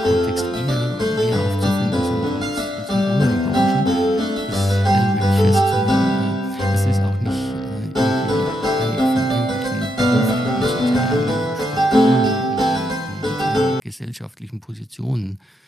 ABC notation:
X:1
M:3/4
L:1/16
Q:1/4=92
K:C
V:1 name="Harpsichord"
A3 e d2 c A B2 d2 | B3 f e2 d2 c2 e2 | A3 e d B c2 B A2 B | B4 c6 z2 |
[CEA]2 B2 [EGc] d e c d B c e | [Bdf]2 e2 [FBd]2 c2 B2 c G | [A,CE]2 G2 [CEA] B c2 B G A2 |]
V:2 name="Harpsichord" clef=bass
F,,2 F,2 D2 A,2 G,,2 [G,D]2 | F,,2 D,2 D2 G,2 E,,2 [G,C]2 | F,,2 [A,D]2 G,,2 [G,G]2 G,,2 [G,G]2 | [C,G,G]4 G,,4 C,,4 |
C,2 D, E, D,2 C,6 | B,, A,, B,, C, D, B,, C, D, E,2 D,2 | C,4 E,4 D,2 C,2 |]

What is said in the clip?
Kontext eher und mehr aufzufinden sind als, als in anderen Branchen. Das stellen wir nicht fest, sondern äh, es ist auch nicht äh, irgendwie abhängig von irgendwelchen beruflichen, sozialen Strukturen und, und, und äh, gesellschaftlichen Positionen.